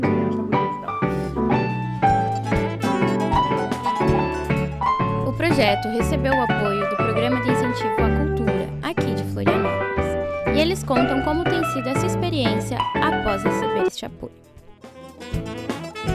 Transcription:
0.02 G1 D3 F#3 A3 B3 D4 G4
0.52 D3 F#3 B3 D4 G4 B5
0.88 D6
1.02 C#2 D3 F#3 B3 D4 G4
1.36 F#3 A3 B3
1.50 B1 D3 F#3 B3 D4 G4 G#5
1.54 A5
2.02 A1 E3 G3 C#4 E4 A4 G5
2.51 E3 G3 C#4 E4 A4
2.84 G3 B3 C#4
3.01 E1 E3 G3 C#4 E4 A4
3.31 A#5
3.36 B5
3.51 E3 G3 C#4 E4 A4
3.86 B5
4.00 D2 D3 F#3 A3 C#4 E4 F#4 A5
4.14 G#5
4.19 A5
4.50 D3 F#3 A3 C#4 F#4
4.81 B5
4.86 C6
4.99 A1 D3 F#3 A3 C#4 F#4
5.50 D3 F#3 A3 C#4 F#4 A5
5.68 F#5
5.99 D2 D3 F#3 A3 C#4 F#4
6.32 A5
6.49 D3 F#3 A3 C#4 F#4 F#5
6.65 E5
6.81 D5
6.99 A1 D3 F#3 A3 C#4 F#4 E5
7.16 D5
7.32 B4
7.48 D3 F#3 A3 C#4 F#4 A4
7.64 B4
7.81 A4
7.98 D2 D3 F#3 B3 D4 G4
8.47 D3 F#3 B3 D4 G4
8.97 G2 D3 F#3 B3 D4 G4
9.46 D3 F#3 B3 D4 G4 E5
9.65 B4 D5
9.81 G4 B4
9.96 E2 E3 B3 D4 G4 D5
10.46 D2 E3 B3 D4 G4
10.96 C#2 E3 B3 D4 G4 F#5
11.45 B1 E3 B3 D4 G4 F#5
11.63 E5
11.79 E5
11.95 A1 E3 G3 C#4 E4 A4
12.45 E3 G3 C#4 E4 A4
12.80 B5
12.94 E1 E3 G3 C#4 E4 A4 A5
13.12 F#5
13.28 E5
13.45 E3 G3 C#4 E4 A4 B4
13.62 A4
13.79 F#4

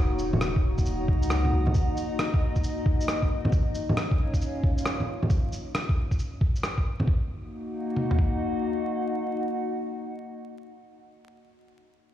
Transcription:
Already playing: D#1 A#3 D#4 F#4 C#5 D#5 F#5
0.19 shaker
0.33 low bongo
0.41 cross-stick, shaker
0.56 kick
0.78 kick, shaker
0.86 shaker
1.08 C#2, kick
1.16 D#5
1.23 shaker
1.30 cross-stick, shaker
1.45 low bongo
1.53 C#2
1.67 low bongo
1.74 kick, shaker
1.97 shaker
2.19 cross-stick, shaker
2.34 kick
2.56 kick, shaker
2.64 shaker
2.86 kick
3.01 shaker
3.08 cross-stick, shaker
3.23 kick
3.45 low bongo
3.52 kick, shaker
3.71 C#4 C#5, shaker
3.89 low bongo
3.96 F5, cross-stick, shaker
4.11 kick
4.34 F4, kick, shaker
4.41 shaker
4.64 kick
4.78 shaker
4.86 cross-stick, shaker
5.00 low bongo
5.23 low bongo
5.30 kick, shaker
5.52 shaker
5.75 cross-stick, shaker
5.89 kick
6.11 kick, shaker
6.19 shaker
6.41 kick
6.56 shaker
6.63 cross-stick, shaker
6.78 kick
7.00 low bongo
7.08 A#3, kick
7.17 D#4
7.25 F#4 D#5
7.36 F#5
7.96 mid tom
8.11 floor tom
8.19 kick

